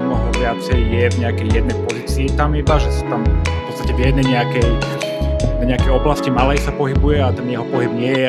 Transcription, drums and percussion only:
0.33 finger snap loud
0.33 closed hi-hat medium
0.72 kick loud
1.11 closed hi-hat medium
1.50 kick medium
1.50 closed hi-hat medium
1.70 closed hi-hat soft
1.89 finger snap loud
1.89 closed hi-hat medium
2.28 closed hi-hat medium
2.67 kick loud
2.67 closed hi-hat medium
3.26 kick medium
3.45 finger snap loud
3.45 closed hi-hat medium
4.04 kick medium
4.23 closed hi-hat medium
4.62 kick medium
4.62 closed hi-hat medium
4.82 cross-stick loud
4.82 closed hi-hat soft
5.01 finger snap loud
5.01 closed hi-hat medium
5.40 closed hi-hat medium
5.79 kick loud
5.79 closed hi-hat medium
6.39 cross-stick medium
6.57 finger snap loud
6.57 closed hi-hat medium
6.96 kick loud

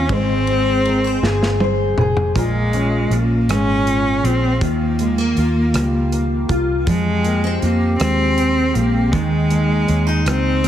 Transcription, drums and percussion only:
0.09 kick loud
0.09 ride medium
0.47 ride soft
0.85 ride soft
1.24 snare medium
1.43 snare medium
1.60 high tom medium
1.98 mid tom loud
2.17 floor tom loud
2.36 kick medium
2.36 closed hi-hat medium
2.73 closed hi-hat soft
3.11 closed hi-hat soft
3.49 cross-stick medium
3.49 closed hi-hat medium
3.87 closed hi-hat soft
4.25 closed hi-hat soft
4.61 kick medium
4.61 closed hi-hat medium
4.99 closed hi-hat soft
5.37 closed hi-hat soft
5.74 cross-stick medium
5.74 closed hi-hat medium
6.12 closed hi-hat medium
6.49 kick medium
6.49 closed hi-hat soft
6.87 kick medium
6.87 closed hi-hat medium
7.25 closed hi-hat soft
7.62 closed hi-hat soft
8.00 cross-stick medium
8.00 closed hi-hat medium
8.38 closed hi-hat medium
8.75 closed hi-hat soft
9.13 kick medium
9.13 closed hi-hat medium
9.50 closed hi-hat soft
9.88 closed hi-hat soft
10.26 cross-stick medium
10.26 closed hi-hat medium

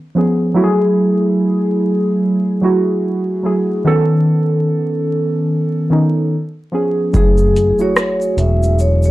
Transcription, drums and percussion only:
7.14 kick loud
7.14 shaker medium
7.37 shaker soft
7.56 closed hi-hat medium
7.56 shaker soft
7.79 shaker medium
7.96 cross-stick loud
7.96 shaker medium
8.21 shaker soft
8.38 closed hi-hat medium
8.38 shaker soft
8.63 shaker medium
8.63 shaker soft
8.79 shaker medium
9.02 shaker medium
9.02 shaker soft

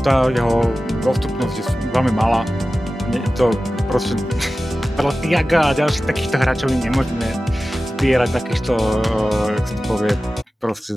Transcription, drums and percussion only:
0.10 kick loud
0.10 closed hi-hat medium
0.10 mid tom medium
0.10 cabasa soft
0.24 closed hi-hat soft
0.24 cabasa soft
0.37 closed hi-hat medium
0.37 mid tom medium
0.50 closed hi-hat soft
0.50 cabasa medium
0.63 kick loud
0.63 closed hi-hat medium
0.63 mid tom medium
0.63 cabasa soft
0.76 closed hi-hat soft
0.76 cabasa soft
0.89 closed hi-hat medium
0.89 mid tom medium
1.02 closed hi-hat soft
1.02 high conga medium
1.02 cabasa medium
1.16 kick loud
1.16 closed hi-hat medium
1.16 mid tom medium
1.16 cabasa soft
1.29 closed hi-hat soft
1.29 high conga medium
1.29 cabasa soft
1.42 closed hi-hat loud
1.42 mid tom medium
1.55 closed hi-hat soft
1.55 cabasa medium
1.68 kick loud
1.68 closed hi-hat medium
1.68 mid tom medium
1.68 cabasa soft
1.81 closed hi-hat soft
1.81 cabasa soft
1.95 closed hi-hat loud
1.95 mid tom medium
2.08 closed hi-hat soft
2.08 cabasa medium
2.21 kick loud
2.21 closed hi-hat medium
2.21 mid tom medium
2.21 cabasa soft
2.34 closed hi-hat soft
2.34 mid tom medium
2.34 cabasa soft
2.47 closed hi-hat medium
2.47 mid tom medium
2.60 closed hi-hat soft
2.60 mid tom medium
2.60 cabasa medium
2.73 kick loud
2.73 closed hi-hat medium
2.73 mid tom medium
2.73 cabasa soft
2.87 closed hi-hat soft
2.87 mid tom medium
2.87 cabasa soft
3.00 closed hi-hat medium
3.00 mid tom medium
3.13 closed hi-hat soft
3.13 mid tom medium
3.13 high conga medium
3.13 cabasa medium
3.26 kick loud
3.26 closed hi-hat medium
3.26 mid tom loud
3.26 cabasa soft
3.39 closed hi-hat soft
3.39 mid tom medium
3.39 cabasa soft
3.52 closed hi-hat medium
3.52 mid tom loud
3.66 closed hi-hat soft
3.66 mid tom medium
3.66 high conga medium
3.66 cabasa medium
3.79 kick loud
3.79 closed hi-hat medium
3.79 mid tom loud
3.79 cabasa soft
3.92 closed hi-hat soft
3.92 mid tom medium
3.92 cabasa soft
4.05 closed hi-hat medium
4.05 mid tom loud
4.18 closed hi-hat soft
4.18 mid tom medium
4.18 cabasa medium
4.31 kick loud
4.31 closed hi-hat medium
4.31 crash medium
4.31 cabasa soft
4.44 closed hi-hat soft
4.44 cabasa soft
4.57 open hi-hat loud
4.71 closed hi-hat soft
4.71 cabasa medium
4.84 kick loud
4.84 clap loud
4.84 closed hi-hat medium
4.84 cabasa soft
4.97 closed hi-hat soft
4.97 cabasa soft
5.10 open hi-hat loud
5.23 closed hi-hat soft
5.23 high conga medium
5.23 cabasa medium
5.37 kick loud
5.37 closed hi-hat medium
5.37 cabasa soft
5.50 closed hi-hat soft
5.50 high conga medium
5.50 cabasa soft
5.63 open hi-hat loud
5.76 closed hi-hat soft
5.76 cabasa medium
5.89 kick loud
5.89 clap loud
5.89 closed hi-hat medium
5.89 cabasa soft
6.02 closed hi-hat soft
6.02 cabasa soft
6.16 open hi-hat loud
6.29 closed hi-hat soft
6.29 cabasa medium
6.42 kick loud
6.42 closed hi-hat medium
6.42 cabasa soft
6.55 closed hi-hat soft
6.55 cabasa soft
6.68 open hi-hat loud
6.81 closed hi-hat soft
6.81 cabasa medium
6.95 kick loud
6.95 clap loud
6.95 closed hi-hat medium
6.95 cabasa soft
7.08 closed hi-hat soft
7.08 cabasa soft
7.21 open hi-hat loud
7.34 closed hi-hat soft
7.34 high conga medium
7.34 cabasa medium
7.47 kick loud
7.47 closed hi-hat medium
7.47 cabasa soft
7.60 open hi-hat medium
7.60 cabasa soft
7.73 clap medium
7.73 open hi-hat loud
7.87 closed hi-hat soft
7.87 cabasa medium
8.00 kick loud
8.00 clap loud
8.00 closed hi-hat medium
8.00 cabasa soft
8.13 closed hi-hat soft
8.13 cabasa soft
8.26 open hi-hat loud
8.39 closed hi-hat soft
8.39 cabasa medium
8.52 kick loud
8.52 closed hi-hat medium
8.52 cabasa soft
8.66 closed hi-hat soft
8.66 cabasa soft
8.79 open hi-hat loud
8.92 closed hi-hat soft
8.92 cabasa medium
9.05 kick loud
9.05 clap loud
9.05 closed hi-hat medium
9.05 cabasa soft
9.18 closed hi-hat soft
9.18 cabasa soft
9.31 open hi-hat loud
9.45 closed hi-hat soft
9.45 high conga medium
9.45 cabasa medium
9.58 kick loud
9.58 closed hi-hat medium
9.58 cabasa soft
9.71 closed hi-hat soft
9.71 high conga medium
9.71 cabasa soft
9.84 open hi-hat loud
9.97 closed hi-hat soft
9.97 cabasa medium
10.10 kick loud
10.10 clap loud
10.10 closed hi-hat medium
10.10 cabasa soft
10.23 closed hi-hat soft
10.23 cabasa soft
10.37 open hi-hat loud

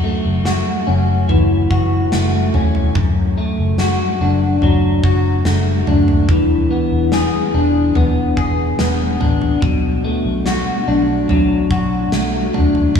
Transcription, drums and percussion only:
0.45 snare medium
1.29 floor tom medium
1.71 kick medium
2.12 snare loud
2.54 floor tom medium
2.75 floor tom medium
2.95 kick loud
2.95 floor tom medium
3.78 snare medium
4.62 floor tom medium
5.04 kick medium
5.45 snare loud
5.87 floor tom medium
6.08 floor tom medium
6.29 kick medium
6.29 floor tom loud
7.12 snare medium
7.95 floor tom medium
8.37 kick medium
8.79 snare loud
9.21 floor tom medium
9.42 floor tom medium
9.62 kick loud
9.62 floor tom loud
10.46 snare medium
11.29 floor tom medium
11.71 kick medium
12.12 snare loud
12.54 floor tom medium
12.75 floor tom medium
12.95 kick loud
12.95 floor tom medium

